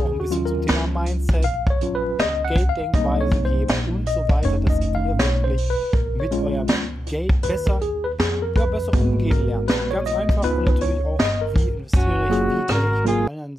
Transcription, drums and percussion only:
0.32 closed hi-hat medium
0.67 snare loud
0.67 closed hi-hat medium
1.06 closed hi-hat medium
1.29 kick medium
1.42 closed hi-hat medium
1.67 kick medium
1.81 closed hi-hat medium
2.19 snare loud
2.19 closed hi-hat medium
2.56 kick medium
2.56 closed hi-hat medium
2.94 kick loud
2.94 closed hi-hat loud
3.32 kick medium
3.32 closed hi-hat medium
3.68 snare loud
3.68 closed hi-hat medium
4.06 closed hi-hat medium
4.29 kick loud
4.42 closed hi-hat medium
4.67 kick medium
4.81 closed hi-hat medium
5.19 snare loud
5.19 closed hi-hat medium
5.57 open hi-hat medium
5.93 kick loud
5.93 closed hi-hat medium
6.31 closed hi-hat medium
6.68 snare loud
6.68 closed hi-hat medium
7.06 closed hi-hat medium
7.29 kick loud
7.43 closed hi-hat medium
7.67 kick medium
7.81 closed hi-hat medium
8.20 snare loud
8.20 closed hi-hat medium
8.56 kick medium
8.56 closed hi-hat medium
8.93 kick loud
8.93 closed hi-hat loud
9.31 kick medium
9.31 closed hi-hat medium
9.68 snare loud
9.68 closed hi-hat medium
10.06 closed hi-hat medium
10.29 kick loud
10.42 closed hi-hat medium
10.67 kick medium
10.81 closed hi-hat medium
11.20 snare loud
11.20 closed hi-hat medium
11.56 kick medium
11.56 closed hi-hat medium
11.93 kick loud
11.93 closed hi-hat medium
12.32 closed hi-hat medium
12.68 cross-stick loud
12.68 closed hi-hat medium
13.06 closed hi-hat medium

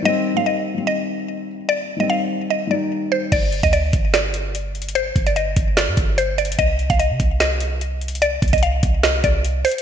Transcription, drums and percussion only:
3.32 kick loud
3.32 closed hi-hat medium
3.32 crash loud
3.52 closed hi-hat medium
3.63 kick medium
3.63 closed hi-hat medium
3.73 closed hi-hat medium
3.93 kick medium
3.93 closed hi-hat medium
4.14 snare loud
4.14 closed hi-hat medium
4.34 closed hi-hat medium
4.55 closed hi-hat medium
4.75 closed hi-hat medium
4.82 closed hi-hat medium
4.89 closed hi-hat medium
4.95 closed hi-hat medium
5.16 kick medium
5.16 closed hi-hat medium
5.27 closed hi-hat medium
5.36 closed hi-hat medium
5.56 kick loud
5.56 closed hi-hat medium
5.77 snare loud
5.77 closed hi-hat medium
5.97 kick loud
5.97 closed hi-hat medium
6.18 closed hi-hat medium
6.38 closed hi-hat medium
6.45 closed hi-hat medium
6.52 closed hi-hat medium
6.59 kick loud
6.59 closed hi-hat medium
6.79 closed hi-hat medium
6.90 kick medium
6.90 closed hi-hat medium
7.00 closed hi-hat medium
7.20 kick loud
7.20 closed hi-hat medium
7.40 snare loud
7.40 closed hi-hat medium
7.60 closed hi-hat medium
7.81 closed hi-hat medium
8.01 closed hi-hat medium
8.08 closed hi-hat medium
8.15 closed hi-hat medium
8.22 closed hi-hat medium
8.42 kick medium
8.42 closed hi-hat medium
8.48 closed hi-hat medium
8.53 kick medium
8.53 closed hi-hat medium
8.58 closed hi-hat medium
8.63 closed hi-hat medium
8.83 kick loud
8.83 closed hi-hat medium
9.03 snare loud
9.03 closed hi-hat medium
9.24 kick loud
9.24 closed hi-hat medium
9.45 closed hi-hat medium
9.65 closed hi-hat medium
9.65 open hi-hat medium
9.72 closed hi-hat medium

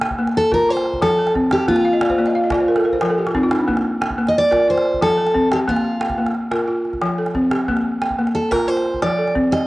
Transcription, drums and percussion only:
0.01 calabash click medium
0.11 calabash thump medium
0.19 calabash click soft
0.27 calabash click soft
0.52 calabash thump medium
0.77 calabash click medium
0.86 calabash click soft
0.93 calabash thump medium
1.02 calabash click medium
1.27 calabash click medium
1.35 calabash thump medium
1.51 calabash click medium
1.59 calabash click soft
1.68 calabash thump medium
1.76 calabash click medium
2.01 calabash click medium
2.10 calabash thump medium
2.18 calabash click soft
2.26 calabash click soft
2.50 calabash thump medium
2.50 calabash click medium
2.76 calabash click medium
2.84 calabash click soft
2.93 calabash thump soft
3.01 calabash click medium
3.27 calabash click medium
3.35 calabash thump medium
3.51 calabash click medium
3.60 calabash click soft
3.68 calabash thump medium
3.77 calabash click medium
4.02 calabash click medium
4.10 calabash thump medium
4.19 calabash click soft
4.27 calabash click soft
4.52 calabash thump medium
4.52 calabash click medium
4.78 calabash click soft
4.86 calabash click soft
4.94 calabash thump medium
5.02 calabash click medium
5.27 calabash click soft
5.35 calabash thump medium
5.52 calabash click medium
5.60 calabash click soft
5.68 calabash thump medium
5.76 calabash click soft
5.85 calabash click soft
6.01 calabash click medium
6.10 calabash thump medium
6.10 calabash click soft
6.26 calabash click soft
6.35 calabash click soft
6.51 calabash click medium
6.85 calabash click soft
6.93 calabash thump soft
6.93 calabash click soft
7.01 calabash click medium
7.26 calabash click soft
7.35 calabash thump medium
7.51 calabash click medium
7.68 calabash thump medium
7.77 calabash click soft
8.02 calabash click medium
8.10 calabash thump medium
8.19 calabash click soft
8.27 calabash click soft
8.52 calabash thump medium
8.52 calabash click medium
8.77 calabash click soft
8.86 calabash click soft
8.94 calabash thump soft
9.02 calabash click medium
9.28 calabash click soft
9.36 calabash thump medium
9.53 calabash click medium
9.61 calabash click soft

